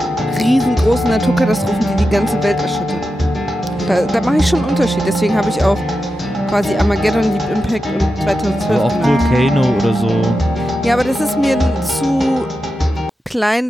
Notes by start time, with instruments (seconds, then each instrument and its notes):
Already playing: nylon-string guitar D3 G#3 C4 F4, bass clarinet D#3
0.00 pandeiro, tamborim, maracas, surdo
0.17 nylon-string guitar A#2 F3 G#3 D4, bass clarinet D3, pandeiro, tamborim, maracas, surdo
0.33 pandeiro, maracas
0.46 pandeiro
0.60 nylon-string guitar F3 G#3 D4, pandeiro, tamborim, maracas, surdo
0.77 nylon-string guitar F2, bass clarinet D3, pandeiro, maracas, surdo
0.92 bass clarinet D3, pandeiro, tamborim, maracas, surdo
1.06 nylon-string guitar F3 G#3 D4, pandeiro, tamborim
1.20 bass clarinet F3, pandeiro, maracas, surdo
1.37 nylon-string guitar D#3 G3 A#3 D4, pandeiro, maracas, surdo
1.53 bass clarinet G3, pandeiro, tamborim, maracas
1.67 nylon-string guitar G3 A#3 D4, pandeiro, tamborim, maracas
1.81 bass clarinet G3, pandeiro, maracas, surdo
1.98 nylon-string guitar A#2, pandeiro, tamborim, maracas, surdo
2.14 bass clarinet D#3, nylon-string guitar G3 A#3 D4, pandeiro, tamborim, maracas
2.27 bass clarinet D3, pandeiro, tamborim, maracas
2.42 nylon-string guitar G3 A#3 D4, pandeiro, maracas, surdo
2.59 nylon-string guitar G3 A#3 D4, pandeiro, tamborim, maracas, surdo
2.75 pandeiro, tamborim, maracas
2.88 nylon-string guitar G3 A#3 D4, pandeiro, maracas
3.03 pandeiro, tamborim, maracas, surdo
3.19 nylon-string guitar A#2, bass clarinet D3, pandeiro, maracas, surdo
3.35 bass clarinet D3, nylon-string guitar G3 A#3 D4, pandeiro, maracas
3.48 pandeiro, tamborim
3.63 bass clarinet F3, pandeiro, maracas, surdo
3.79 nylon-string guitar D3 G#3 C4 F4, pandeiro, maracas, surdo
3.95 bass clarinet G3, pandeiro, tamborim, maracas
4.08 nylon-string guitar G#3 C4 F4, pandeiro, tamborim, maracas
4.23 bass clarinet F3, pandeiro, maracas, surdo
4.39 nylon-string guitar D3, pandeiro, tamborim, maracas, surdo
4.55 bass clarinet F3, nylon-string guitar G#3 C4 F4, pandeiro, tamborim, maracas
4.69 bass clarinet F3, pandeiro, tamborim
4.83 nylon-string guitar F3 B3 D4, pandeiro, maracas, surdo
5.00 nylon-string guitar G2, pandeiro, tamborim, maracas, surdo
5.15 pandeiro, tamborim, maracas
5.28 bass clarinet D#3, nylon-string guitar F3 B3 D4, pandeiro
5.43 pandeiro, tamborim, maracas, surdo
5.60 bass clarinet D3, nylon-string guitar D3, pandeiro, maracas, surdo
5.76 bass clarinet D3, nylon-string guitar F3 B3 D4, pandeiro, maracas
5.89 pandeiro, tamborim, maracas
6.03 bass clarinet F3, pandeiro, maracas, surdo
6.19 nylon-string guitar C3 G3 A#3 D#4, pandeiro, maracas, surdo
6.35 bass clarinet G3, pandeiro, tamborim, maracas
6.49 pandeiro, tamborim, surdo
6.63 nylon-string guitar G3 A#3 D#4, bass clarinet G3, pandeiro, maracas, surdo
6.79 nylon-string guitar G2, pandeiro, tamborim, maracas, surdo
6.96 bass clarinet D#3, nylon-string guitar G3 A#3 D#4, pandeiro, tamborim, maracas
7.09 bass clarinet D3, pandeiro, tamborim, maracas
7.23 pandeiro, maracas, surdo
7.40 nylon-string guitar C3 G3 A#3, pandeiro, tamborim, maracas, surdo
7.55 pandeiro, tamborim, maracas
7.69 pandeiro, maracas
7.83 nylon-string guitar G3 A#3 D#4, pandeiro, tamborim, maracas, surdo
8.00 nylon-string guitar G2, bass clarinet D#3, pandeiro, maracas, surdo
8.15 bass clarinet D#3, nylon-string guitar G3 A#3 D#4, pandeiro, maracas
8.29 pandeiro, tamborim
8.44 nylon-string guitar F3 G#3 C#4, bass clarinet G3, pandeiro, maracas, surdo
8.60 nylon-string guitar A#2, bass clarinet G#3, pandeiro, maracas, surdo
8.76 pandeiro, tamborim, maracas
8.90 nylon-string guitar F3 G#3 C#4, pandeiro, tamborim, maracas, surdo
9.03 bass clarinet A#3, pandeiro, maracas, surdo
9.20 nylon-string guitar F2, pandeiro, tamborim, maracas, surdo
9.35 nylon-string guitar F3 G#3 C#4, pandeiro, tamborim, maracas
9.48 bass clarinet G3, pandeiro, tamborim
9.63 nylon-string guitar A#3 C#4 G4, pandeiro, maracas, surdo
9.80 nylon-string guitar D#3, pandeiro, tamborim, maracas, surdo
9.95 pandeiro, tamborim, maracas
10.09 bass clarinet F3, nylon-string guitar A#3 C#4 G4, pandeiro
10.23 pandeiro, tamborim, maracas, surdo
10.40 nylon-string guitar A#2, bass clarinet D#3, pandeiro, maracas, surdo
10.55 bass clarinet D#3, nylon-string guitar A#3 C#4 G4, pandeiro, maracas
10.69 pandeiro, tamborim, maracas
10.83 bass clarinet G3, pandeiro, maracas, surdo
11.00 nylon-string guitar G#3 C4 G4 A#4, pandeiro, maracas, surdo
11.15 bass clarinet G#3, pandeiro, tamborim, maracas
11.29 pandeiro, tamborim
11.42 bass clarinet G#3, nylon-string guitar C4 G4 A#4, pandeiro, maracas, surdo
11.60 nylon-string guitar D#3, pandeiro, tamborim, maracas, surdo
11.74 bass clarinet F3, pandeiro, tamborim, maracas
11.88 bass clarinet D#3, nylon-string guitar C4 G4 A#4, pandeiro, tamborim, maracas
12.03 pandeiro, maracas, surdo
12.19 nylon-string guitar G#3 C4 G4 A#4, pandeiro, tamborim, maracas, surdo
12.36 pandeiro, tamborim, maracas
12.50 pandeiro, maracas
12.63 nylon-string guitar C4 G4 A#4, pandeiro, tamborim, maracas, surdo
12.79 bass clarinet D#3, nylon-string guitar D#3, pandeiro, maracas, surdo
12.95 bass clarinet D#3, nylon-string guitar C4 G4 A#4, pandeiro, maracas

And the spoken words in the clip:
riesengroßen Naturkatastrophen, die die ganze Welt erschüttern. Da, da mache ich schon einen Unterschied. Deswegen habe ich auch quasi Armageddon, Deep Impact und 2012 Aber auch genannt. Volcano oder so. Ja, aber das ist mir zu klein.